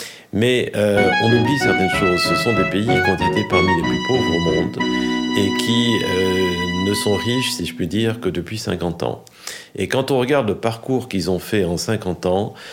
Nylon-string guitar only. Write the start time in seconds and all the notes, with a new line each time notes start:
0.95 B2 F#3 B3 D#4 F#4
1.28 B2 F#3 B3 D#4 F#4
1.60 B2 F#3 B3 D#4 F#4
1.92 C#3 E3 G#3 C#4 E4
2.24 C#3 E3 G#3 C#4 E4
2.55 C#3 E3 G#3 C#4 E4
2.87 C#3 E3 A#3 C#4 F#4
3.18 C#3 E3 A#3 C#4 F#4
3.50 C#3 E3 A#3 C#4 F#4
3.81 B2 F#3 B3 D#4 F#4
4.13 B2 F#3 B3 D#4 F#4
4.46 B2 F#3 B3 D#4 F#4
4.77 B2 F#3 B3 D#4 F#4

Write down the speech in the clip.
Mais euh, on oublie certaines choses. Ce sont des pays qui ont été parmi les plus pauvres au monde et qui euh, ne sont riches, si je puis dire, que depuis 50 ans. Et quand on regarde le parcours qu'ils ont fait en 50 ans,